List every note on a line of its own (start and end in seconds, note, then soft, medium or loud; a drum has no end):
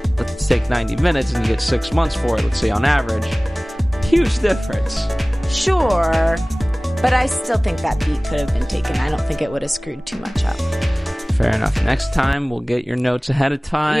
0.00 1.74 A3 medium
0.00 1.74 A4 medium
0.00 4.73 G5 medium
0.04 0.34 E2 medium
0.04 kick loud
0.04 closed hi-hat medium
0.04 shaker medium
0.17 0.27 D4 medium
0.17 0.27 E4 medium
0.17 0.27 G4 medium
0.17 0.27 A4 medium
0.17 0.27 D5 loud
0.17 closed hi-hat soft
0.17 shaker soft
0.28 closed hi-hat medium
0.28 open hi-hat loud
0.41 0.93 G1 loud
0.41 shaker medium
0.51 0.64 D4 medium
0.51 0.64 E4 medium
0.51 0.64 G4 medium
0.51 0.64 A4 medium
0.51 0.64 D5 loud
0.51 kick loud
0.51 snare loud
0.51 clap loud
0.51 closed hi-hat medium
0.51 shaker medium
0.64 closed hi-hat soft
0.64 shaker soft
0.75 0.92 E5 medium
0.75 closed hi-hat medium
0.75 open hi-hat loud
0.88 closed hi-hat soft
0.88 shaker medium
0.98 1.07 E1 loud
0.98 1.32 D4 medium
0.98 3.61 E4 medium
0.98 1.32 E4 medium
0.98 1.32 G4 medium
0.98 1.32 B4 medium
0.98 1.32 D5 medium
0.98 kick loud
0.98 closed hi-hat medium
0.98 open hi-hat medium
0.98 shaker medium
1.07 3.61 E5 medium
1.07 cross-stick medium
1.07 closed hi-hat medium
1.11 shaker soft
1.21 1.75 B1 medium
1.21 closed hi-hat medium
1.21 open hi-hat loud
1.35 1.66 D4 medium
1.35 1.66 E4 medium
1.35 1.66 G4 medium
1.35 1.66 B4 medium
1.35 1.66 D5 loud
1.35 1.50 F#5 medium
1.35 closed hi-hat soft
1.35 shaker medium
1.45 kick loud
1.45 snare loud
1.45 clap loud
1.45 closed hi-hat medium
1.45 shaker medium
1.58 cross-stick medium
1.58 snare soft
1.58 closed hi-hat soft
1.58 shaker soft
1.68 1.87 D4 medium
1.68 1.87 E4 medium
1.68 1.87 G4 medium
1.68 1.87 B4 medium
1.68 1.87 D5 loud
1.68 2.05 E5 loud
1.68 kick medium
1.68 closed hi-hat medium
1.68 open hi-hat loud
1.81 snare soft
1.81 closed hi-hat soft
1.81 shaker medium
1.92 kick loud
1.92 closed hi-hat medium
1.92 shaker medium
2.05 2.12 E1 medium
2.05 2.13 D4 medium
2.05 2.13 E4 medium
2.05 2.13 G4 medium
2.05 2.13 B4 medium
2.05 2.13 D5 loud
2.05 cross-stick medium
2.05 closed hi-hat soft
2.05 shaker soft
2.15 2.51 B1 medium
2.15 2.28 D4 medium
2.15 2.28 E4 medium
2.15 2.28 G4 medium
2.15 2.28 B4 medium
2.15 2.28 D5 loud
2.15 closed hi-hat medium
2.15 open hi-hat loud
2.28 closed hi-hat soft
2.28 shaker medium
2.38 kick loud
2.38 snare loud
2.38 clap loud
2.38 closed hi-hat medium
2.38 shaker medium
2.52 2.59 E2 loud
2.52 2.62 D4 medium
2.52 2.62 E4 medium
2.52 2.62 G4 medium
2.52 2.62 B4 medium
2.52 2.62 D5 medium
2.52 closed hi-hat soft
2.52 shaker soft
2.62 2.71 B1 loud
2.62 closed hi-hat medium
2.62 open hi-hat loud
2.75 2.82 E2 loud
2.75 closed hi-hat soft
2.75 shaker medium
2.85 2.94 A1 medium
2.85 9.24 A3 medium
2.85 3.19 D4 medium
2.85 3.19 E4 medium
2.85 3.19 G4 medium
2.85 3.19 A4 medium
2.85 3.19 D5 medium
2.85 kick loud
2.85 closed hi-hat medium
2.85 shaker medium
2.99 cross-stick medium
2.99 closed hi-hat soft
2.99 shaker soft
3.09 3.62 E2 loud
3.09 3.56 C#5 loud
3.09 closed hi-hat medium
3.09 open hi-hat loud
3.16 5.39 A4 medium
3.22 3.53 D4 loud
3.22 3.53 E4 medium
3.22 3.53 G4 medium
3.22 3.53 A4 medium
3.22 3.53 D5 loud
3.22 closed hi-hat soft
3.22 shaker medium
3.32 kick loud
3.32 snare loud
3.32 clap loud
3.32 closed hi-hat medium
3.32 shaker medium
3.45 cross-stick medium
3.45 snare medium
3.45 closed hi-hat soft
3.45 shaker soft
3.55 3.74 D4 medium
3.55 3.74 E4 medium
3.55 3.74 G4 medium
3.55 3.74 A4 medium
3.55 3.74 D5 loud
3.55 closed hi-hat medium
3.55 open hi-hat loud
3.69 snare soft
3.69 closed hi-hat soft
3.69 shaker medium
3.79 4.09 E2 loud
3.79 kick loud
3.79 closed hi-hat medium
3.79 shaker medium
3.92 4.02 D4 medium
3.92 4.02 E4 medium
3.92 4.02 G4 medium
3.92 4.02 A4 medium
3.92 4.02 D5 loud
3.92 closed hi-hat soft
3.92 shaker soft
4.03 closed hi-hat medium
4.03 open hi-hat loud
4.16 4.68 G1 loud
4.16 shaker medium
4.26 4.39 D4 medium
4.26 4.39 E4 medium
4.26 4.39 G4 medium
4.26 4.39 A4 medium
4.26 4.39 D5 loud
4.26 kick loud
4.26 snare loud
4.26 clap loud
4.26 closed hi-hat medium
4.26 shaker medium
4.39 closed hi-hat soft
4.39 shaker soft
4.49 4.67 E5 medium
4.49 closed hi-hat medium
4.49 open hi-hat loud
4.63 closed hi-hat soft
4.63 shaker medium
4.73 4.82 D2 loud
4.73 5.07 C#4 medium
4.73 5.07 D4 medium
4.73 5.07 F#4 medium
4.73 5.07 A4 medium
4.73 5.07 C#5 medium
4.73 4.90 C#5 medium
4.73 kick loud
4.73 closed hi-hat medium
4.73 open hi-hat medium
4.73 shaker medium
4.81 6.37 F#5 medium
4.81 7.02 C#6 medium
4.86 cross-stick medium
4.86 closed hi-hat medium
4.86 shaker soft
4.96 5.50 A1 loud
4.96 5.05 E5 medium
4.96 closed hi-hat medium
4.96 open hi-hat loud
5.10 5.41 C#4 medium
5.10 5.41 D4 medium
5.10 5.41 F#4 medium
5.10 5.41 A4 medium
5.10 5.41 C#5 loud
5.10 5.16 E5 medium
5.10 closed hi-hat soft
5.10 shaker medium
5.20 kick loud
5.20 snare loud
5.20 clap loud
5.20 closed hi-hat medium
5.20 shaker medium
5.32 cross-stick medium
5.32 snare soft
5.32 closed hi-hat soft
5.32 shaker soft
5.43 5.62 C#4 medium
5.43 5.62 D4 medium
5.43 5.62 F#4 medium
5.43 5.62 A4 medium
5.43 5.62 C#5 loud
5.43 kick medium
5.43 closed hi-hat medium
5.43 open hi-hat loud
5.57 snare medium
5.57 closed hi-hat soft
5.57 shaker medium
5.66 kick loud
5.66 closed hi-hat medium
5.66 shaker medium
5.80 5.87 D2 medium
5.80 5.90 C#4 loud
5.80 5.90 D4 medium
5.80 5.90 F#4 medium
5.80 5.90 A4 medium
5.80 5.90 C#5 loud
5.80 cross-stick medium
5.80 closed hi-hat medium
5.80 shaker soft
5.90 6.32 A1 medium
5.90 closed hi-hat medium
5.90 open hi-hat loud
6.03 closed hi-hat soft
6.03 shaker medium
6.14 6.26 C#4 medium
6.14 6.26 D4 medium
6.14 6.26 F#4 medium
6.14 6.26 A4 medium
6.14 6.26 C#5 loud
6.14 kick loud
6.14 snare loud
6.14 clap loud
6.14 closed hi-hat medium
6.14 shaker medium
6.27 closed hi-hat medium
6.27 shaker soft
6.37 6.46 A1 medium
6.37 closed hi-hat medium
6.37 open hi-hat loud
6.42 9.24 A4 medium
6.50 6.57 D2 medium
6.50 closed hi-hat soft
6.50 shaker medium
6.61 6.69 A1 loud
6.61 6.94 D4 medium
6.61 6.94 E4 medium
6.61 6.94 G4 medium
6.61 6.94 A4 medium
6.61 6.94 D5 medium
6.61 kick loud
6.61 closed hi-hat medium
6.61 shaker medium
6.74 cross-stick medium
6.74 closed hi-hat soft
6.74 closed hi-hat medium
6.74 shaker soft
6.84 7.37 E2 medium
6.84 7.31 C#5 loud
6.84 closed hi-hat medium
6.84 open hi-hat loud
6.97 7.28 D4 loud
6.97 7.28 E4 medium
6.97 7.28 G4 medium
6.97 7.28 A4 medium
6.97 7.28 D5 loud
6.97 closed hi-hat soft
6.97 shaker medium
7.03 9.42 G5 medium
7.07 kick loud
7.07 snare loud
7.07 clap loud
7.07 closed hi-hat medium
7.07 shaker medium
7.20 cross-stick medium
7.20 snare medium
7.20 closed hi-hat medium
7.20 shaker soft
7.31 7.49 D4 medium
7.31 7.49 E4 medium
7.31 7.49 G4 medium
7.31 7.49 A4 medium
7.31 7.49 D5 loud
7.31 closed hi-hat medium
7.31 open hi-hat medium
7.44 snare medium
7.44 closed hi-hat soft
7.44 shaker medium
7.54 7.84 E2 medium
7.54 kick loud
7.54 closed hi-hat medium
7.54 shaker medium
7.68 7.77 D4 medium
7.68 7.77 E4 medium
7.68 7.77 G4 medium
7.68 7.77 A4 medium
7.68 7.77 D5 loud
7.68 closed hi-hat medium
7.68 shaker soft
7.78 closed hi-hat medium
7.78 open hi-hat loud
7.91 8.43 G1 loud
7.91 shaker medium
8.01 8.14 D4 medium
8.01 8.14 E4 medium
8.01 8.14 G4 medium
8.01 8.14 A4 medium
8.01 8.14 D5 loud
8.01 kick loud
8.01 snare loud
8.01 clap loud
8.01 closed hi-hat medium
8.01 shaker medium
8.15 closed hi-hat medium
8.15 shaker soft
8.24 8.42 E5 medium
8.24 closed hi-hat medium
8.24 open hi-hat loud
8.38 closed hi-hat soft
8.38 shaker medium
8.48 8.57 E1 loud
8.48 8.82 D4 medium
8.48 9.42 E4 medium
8.48 8.82 E4 medium
8.48 8.82 G4 medium
8.48 8.82 B4 medium
8.48 8.82 D5 medium
8.48 kick loud
8.48 closed hi-hat medium
8.48 open hi-hat medium
8.48 shaker medium
8.61 cross-stick medium
8.61 closed hi-hat medium
8.61 shaker soft
8.71 9.25 B1 medium
8.71 closed hi-hat medium
8.71 open hi-hat loud
8.85 9.16 D4 loud
8.85 9.16 E4 medium
8.85 9.16 G4 medium
8.85 9.16 B4 medium
8.85 9.16 D5 loud
8.85 9.00 F#5 loud
8.85 clap soft
8.85 closed hi-hat soft
8.85 shaker medium
8.95 kick loud
8.95 snare loud
8.95 clap loud
8.95 closed hi-hat loud
8.95 closed hi-hat medium
8.95 shaker medium
9.08 cross-stick medium
9.08 snare soft
9.08 closed hi-hat medium
9.08 shaker soft
9.18 9.37 D4 medium
9.18 9.37 E4 medium
9.18 9.37 G4 medium
9.18 9.37 B4 medium
9.18 9.37 D5 loud
9.18 9.55 E5 medium
9.18 kick medium
9.18 closed hi-hat medium
9.18 open hi-hat loud
9.32 snare soft
9.32 closed hi-hat soft
9.32 shaker medium
10.12 snare medium
10.26 snare medium
10.36 10.44 A1 loud
10.36 10.69 D4 medium
10.36 10.69 E4 medium
10.36 10.69 G4 medium
10.36 10.69 A4 medium
10.36 10.69 D5 medium
10.36 kick loud
10.36 closed hi-hat loud
10.36 crash loud
10.36 ride medium
10.36 shaker medium
10.49 closed hi-hat soft
10.49 shaker soft
10.58 11.12 E2 medium
10.58 11.06 C#5 loud
10.58 closed hi-hat medium
10.58 open hi-hat loud
10.58 ride medium
10.72 11.03 D4 loud
10.72 11.03 E4 medium
10.72 11.03 G4 medium
10.72 11.03 A4 medium
10.72 11.03 D5 loud
10.72 closed hi-hat medium
10.72 shaker medium
10.82 kick loud
10.82 snare loud
10.82 clap loud
10.82 closed hi-hat medium
10.82 ride medium
10.82 shaker medium
10.96 snare medium
10.96 closed hi-hat medium
10.96 shaker soft
11.06 11.24 D4 medium
11.06 11.24 E4 medium
11.06 11.24 G4 medium
11.06 11.24 A4 medium
11.06 11.24 D5 loud
11.06 closed hi-hat medium
11.06 open hi-hat loud
11.06 ride medium
11.19 snare medium
11.19 closed hi-hat medium
11.19 shaker medium
11.29 11.59 E2 medium
11.29 kick loud
11.29 closed hi-hat medium
11.29 ride medium
11.29 shaker medium
11.43 11.52 D4 medium
11.43 11.52 E4 medium
11.43 11.52 G4 medium
11.43 11.52 A4 medium
11.43 11.52 D5 loud
11.43 closed hi-hat medium
11.43 shaker soft
11.53 cross-stick medium
11.53 closed hi-hat medium
11.53 open hi-hat loud
11.53 ride medium
11.66 12.18 G1 loud
11.66 closed hi-hat medium
11.66 shaker medium
11.76 11.89 D4 medium
11.76 11.89 E4 medium
11.76 11.89 G4 medium
11.76 11.89 A4 medium
11.76 11.89 D5 loud
11.76 kick loud
11.76 snare loud
11.76 clap loud
11.76 closed hi-hat medium
11.76 ride medium
11.76 shaker medium
11.90 cross-stick medium
11.90 closed hi-hat soft
11.90 shaker soft
12.00 12.17 E5 medium
12.00 closed hi-hat medium
12.00 open hi-hat loud
12.00 ride medium
12.13 closed hi-hat medium
12.13 shaker medium
12.23 12.32 D2 loud
12.23 12.33 C#4 medium
12.23 12.33 D4 medium
12.23 12.33 F#4 medium
12.23 12.33 A4 medium
12.23 12.33 C#5 medium
12.23 kick loud
12.23 open hi-hat medium
12.23 ride medium
12.23 shaker medium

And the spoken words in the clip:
let's take 90 minutes and you get six months for it, let's say on average, huge difference. Sure. But I still think that beat could have been taken. I don't think it would have screwed too much up. Fair enough. Next time we'll get your notes ahead of time.